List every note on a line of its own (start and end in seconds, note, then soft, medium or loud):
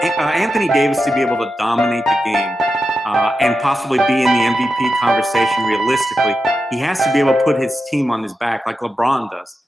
0.03 0.08 A5 medium
0.09 0.16 A5 medium
0.17 0.24 A5 medium
0.26 0.32 A5 medium
0.34 0.40 A5 medium
0.42 0.48 A5 medium
0.49 0.55 A5 medium
0.57 0.63 A5 medium
0.69 0.95 E5 medium
0.69 0.99 G5 medium
0.97 1.04 D5 medium
0.97 1.04 F5 medium
1.05 1.11 F5 medium
1.12 1.19 F5 medium
1.20 1.26 F5 medium
1.28 1.34 F5 medium
1.35 1.42 F5 medium
1.78 2.05 D5 medium
1.78 2.07 F5 medium
2.06 2.20 G5 medium
2.06 2.19 A#5 loud
2.34 2.60 F5 medium
2.34 2.59 A5 loud
2.60 2.69 F5 medium
2.60 2.67 A5 medium
2.68 2.74 A5 medium
2.75 2.81 A5 medium
2.82 2.88 A5 medium
2.89 2.95 A5 medium
2.96 3.06 A5 medium
3.14 3.42 E5 medium
3.14 3.44 G5 medium
3.41 3.83 D5 medium
3.41 3.81 F5 medium
3.98 4.25 D5 medium
3.98 4.26 G5 loud
4.25 4.34 G5 medium
4.25 4.31 B5 loud
4.32 4.39 B5 medium
4.40 4.46 B5 medium
4.47 4.53 B5 medium
4.55 4.62 B5 medium
4.64 4.70 B5 medium
4.71 4.77 B5 medium
4.78 4.83 B5 medium
4.84 4.92 B5 medium
4.93 5.00 B5 medium
5.07 5.35 D5 medium
5.07 5.36 G5 medium
5.35 5.44 G5 medium
5.35 5.42 B5 loud
5.43 5.50 B5 medium
5.51 5.56 B5 medium
5.58 5.63 B5 medium
5.65 5.71 B5 medium
5.72 5.79 B5 medium
5.80 5.86 B5 medium
5.87 5.93 B5 medium
5.94 5.99 B5 medium
6.01 6.10 B5 medium
6.17 6.45 E5 medium
6.17 6.47 G5 loud
6.45 6.98 F5 medium
6.45 7.02 A5 medium
6.99 7.26 E5 medium
6.99 7.29 G5 medium
7.27 8.07 C5 medium
7.27 8.07 E5 medium